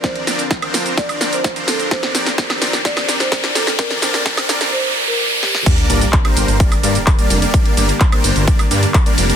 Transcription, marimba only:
\new Staff \with { instrumentName = "Marimba" } { \time 4/4 \key g \minor \tempo 4 = 128 c''2 d''8. c''8. a'8 | c''2 d''8. c''8. a'8 | bes'2 c''8. bes'8. g'8 | r1 |
r1 | }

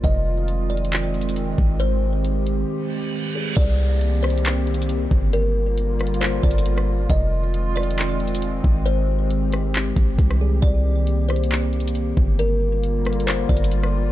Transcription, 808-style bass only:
\new Staff \with { instrumentName = "808-style bass" } { \clef bass \time 4/4 \key c \minor \tempo 4 = 136 f,,2.~ f,,8 aes,,8~ | aes,,2 r2 | c,2.~ c,8 g,,8~ | g,,2~ g,,8 g,,4. |
f,,2.~ f,,8 aes,,8~ | aes,,2~ aes,,8 aes,,8 c,4 | c,2.~ c,8 g,,8~ | g,,2~ g,,8 g,,4. | }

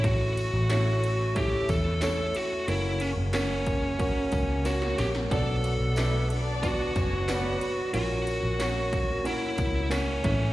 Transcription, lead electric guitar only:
\new Staff \with { instrumentName = "Lead electric guitar" } { \time 4/4 \key fis \phrygian \tempo 4 = 91 fis'2 g'8 a'8 a'8 fis'8 | e'8 cis'8 cis'2 fis'8 g'8 | a'4. r8 fis'2 | fis'2 e'4 cis'8 cis'8 | }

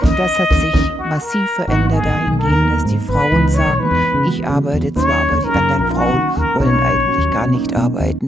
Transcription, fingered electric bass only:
\new Staff \with { instrumentName = "Fingered electric bass" } { \clef bass \time 7/8 \key ees \minor \tempo 4 = 128 ees,16 r8. ees,16 r16 ees,16 r4. r16 | \key gis \minor gis,,8. gis,,16 r16 b,,8 dis,8. gis,16 r16 gis,,16 r16 | cis,8. b,,16 r16 e,16 r16 cis16 r8 cis16 r16 e,16 r16 | dis,8. dis,16 r16 fis,8 ais,,8. dis16 r16 dis,16 r16 |
b,,8. ais,,16 r16 dis,16 r16 b,16 r8 b,16 r16 dis,16 r16 | }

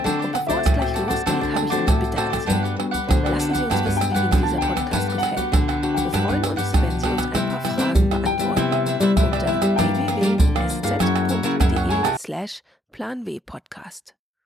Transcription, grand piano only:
\new Staff \with { instrumentName = "Grand piano" } { \time 4/4 \key g \major \tempo 4 = 99 g''8 fis''16 e''8 g''8 fis''8. a''16 fis''8. r8 | r4 c''16 d''8 fis''8. g''16 fis''8 a''16 g''8~ | g''8 fis''4~ fis''16 g''4.~ g''16 r8 | \key g \mixolydian r4. g''8. e''8 d''16 e''16 d''16 e''8 |
g''4 r2 fis''8 gis''16 a''16 | }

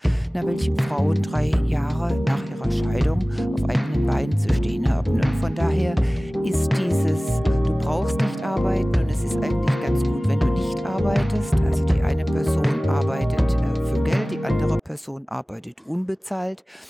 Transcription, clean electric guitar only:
\new Staff \with { instrumentName = "Clean electric guitar" } { \time 4/4 \key ees \mixolydian \tempo 4 = 81 r1 | r1 | r8. <ees' g' des''>8. r8 <ees' g' des''>8. r8. <f' bes' c''>8 | r8. <f' bes' c''>8. r8 <f' bes' c''>8. r4 r16 |
r8. <ees' g' des''>8. r8 <ees' g' des''>8. r8. <f' bes' c''>8 | }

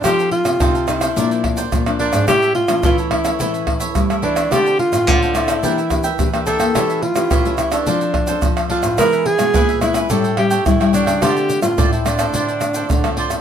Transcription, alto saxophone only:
\new Staff \with { instrumentName = "Alto saxophone" } { \time 4/4 \key d \minor \tempo 4 = 107 g'8 f'4 e'4. r8 d'8 | g'8 f'8 f'8 e'4. r8 d'8 | g'8 f'4 e'4. r8 a'8~ | a'8 f'4 e'16 d'4. r16 f'8 |
bes'8 gis'4 e'8 a'8 g'8 e'8 d'8 | g'8. f'8 e'16 d'2 r8 | }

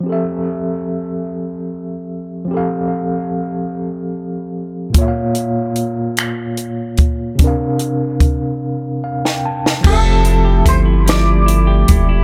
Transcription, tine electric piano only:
\new Staff \with { instrumentName = "Tine electric piano" } { \time 6/8 \key f \major \tempo 4. = 49 << { r2. | r2. | r2. | r2 f''16 g''16 a''8 |
r2. | } \\ { <f c' g' a' e''>2. | <f c' g' a' f''>2. | <bes, bes f' des'' e'' f''>2. | <c c' d' bes' f''>2. |
<f c' g' a' e''>2. | } >> }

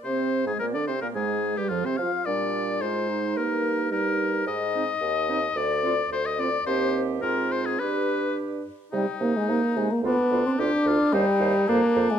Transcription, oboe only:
\new Staff \with { instrumentName = "Oboe" } { \time 2/4 \key ees \major \tempo 4 = 109 c''8. aes'16 bes'16 d''16 c''16 bes'16 | aes'8. g'16 f'16 c''16 f''8 | d''4 c''4 | bes'4 bes'4 |
\key c \minor ees''2 | d''4 c''16 ees''16 d''8 | c''8. r16 bes'8 c''16 aes'16 | b'4 r4 |
ees'2 | d'4 g'8 f'8 | ees'4 d'4 | }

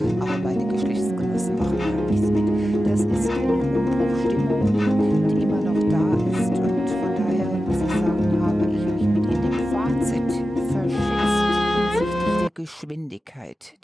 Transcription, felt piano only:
\new Staff \with { instrumentName = "Felt piano" } { \time 3/4 \key des \major \tempo 4 = 117 bes,16 ges'16 des'16 ges'16 bes16 ges'16 des'16 ges'8 ges'16 bes16 ges'16 | des,16 <f' aes'>16 ees'16 <f' aes'>16 aes,16 <f' aes'>16 ees'16 <f' aes'>8 <f' aes'>16 aes,16 <f' aes'>16 | des,16 <f' bes'>16 c'16 <f' bes'>16 des16 <f' bes'>16 c'16 <f' bes'>8 <f' bes'>16 des16 <f' bes'>16 | aes,16 <ees' aes'>16 c'16 <ees' aes'>16 ees16 <ees' aes'>16 c'16 <ees' aes'>8 <ees' aes'>16 ees16 <ees' aes'>16 |
bes,16 <des' ges'>16 bes16 <des' ges'>16 ges16 <des' ges'>16 bes16 <des' ges'>8 <des' ges'>16 ges16 <des' ges'>16 | des,16 <ees' f'>16 aes16 <ees' f'>16 aes,16 <ees' f'>16 aes16 <ees' f'>8 <ees' f'>16 aes,16 <ees' f'>16 | des,16 <c' f'>16 bes16 <c' f'>16 des16 <c' f'>16 bes16 <c' f'>8 <c' f'>16 des16 <c' f'>16 | des,8 aes8 f'8 aes'8 f'8 aes8 | }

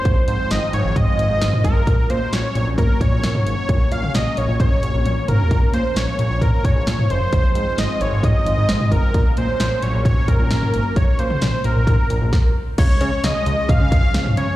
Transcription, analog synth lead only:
\new Staff \with { instrumentName = "Analog synth lead" } { \time 4/4 \key ges \lydian \tempo 4 = 132 c''8 c''8 ees''8 des''8 ees''4. bes'8~ | bes'8 c''8 des''8 des''8 bes'8 des''4 des''8~ | des''8 f''8 ees''8 des''8 des''4. bes'8~ | bes'8 c''8 des''8 des''8 bes'8 des''4 c''8~ |
c''8 c''8 ees''8 des''8 ees''4. bes'8~ | bes'8 c''4 des''8 des''8 bes'4. | des''8 c''4 bes'2 r8 | des''4 ees''4 f''4. des''8 | }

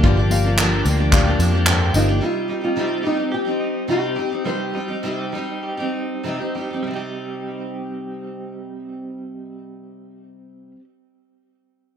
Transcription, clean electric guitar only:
\new Staff \with { instrumentName = "Clean electric guitar" } { \time 4/4 \key c \minor \tempo 4 = 100 <f bes d' g'>8 bes8 d'8 bes8 g'8 d'8 g'8 c'16 d'16 | g8 ees'8 c'8 ees'8 g'8 ees'8 c'8 g'8 | g8 ees'8 c'8 ees'8 g'8 ees'8 c'8 g'8 | <g c' ees' g'>1~ |
<g c' ees' g'>1 | }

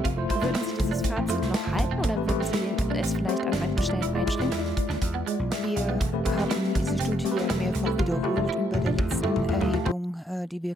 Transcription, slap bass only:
\new Staff \with { instrumentName = "Slap bass" } { \clef bass \time 4/4 \key a \minor \tempo 4 = 121 f,,8 r16 f,,16 r8 f,,8 r16 a,,16 f,16 c,16 r16 g,,16 f,,16 e,,16 | a,,8 a,,8 r8 b,,8 a,,8 r8 g,,8 e,,8 | e,,8 r16 e,,16 e,8 r16 d,16 e,8 r16 b,,16 r8 b,,8 | e,,8 e,,8 r8 g,,8 f,,8 r8 e,,8 c,8 |
f,,8 r16 f,,16 r8 f,,8 f,16 a,,16 r16 f,,16 f,16 d,16 r16 a,,16 | }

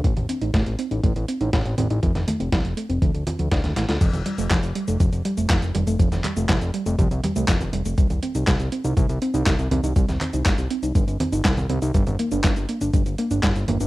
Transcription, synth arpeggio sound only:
\new Staff \with { instrumentName = "Synth arpeggio sound" } { \time 4/4 \key f \mixolydian \tempo 4 = 121 a16 r16 c'16 ees'16 a16 r16 c'16 ees'16 a16 r16 c'16 ees'16 a16 r16 c'16 ees'16 | f16 r16 a16 c'16 f16 r16 a16 c'16 f16 r16 f'16 f16 d''16 r16 a16 f'16 | f16 r16 g16 a16 f16 r16 g16 a16 f16 r16 g16 a16 f16 r16 g16 a16 | f16 r16 g16 a16 f16 r16 g16 a16 f16 r16 g16 a16 f16 r16 g16 a16 |
g16 r16 c'16 ees'16 g16 r16 c'16 ees'16 g16 r16 c'16 ees'16 g16 r16 c'16 ees'16 | g16 r16 c'16 ees'16 g16 r16 c'16 ees'16 g16 r16 c'16 ees'16 g16 r16 c'16 ees'16 | g16 r16 bes16 d'16 g16 r16 bes16 d'16 g16 r16 bes16 d'16 g16 r16 bes16 d'16 | }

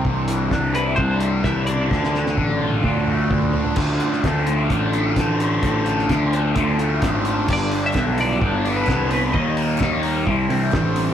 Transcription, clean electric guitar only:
\new Staff \with { instrumentName = "Clean electric guitar" } { \time 4/4 \key d \dorian \tempo 4 = 129 r4. b'8 c''4 e''8 d''8~ | d''2. r4 | r1 | r1 |
\key g \major d''8. e''8. d''8 d''8. b'8. b'8 | ees''4. r2 r8 | }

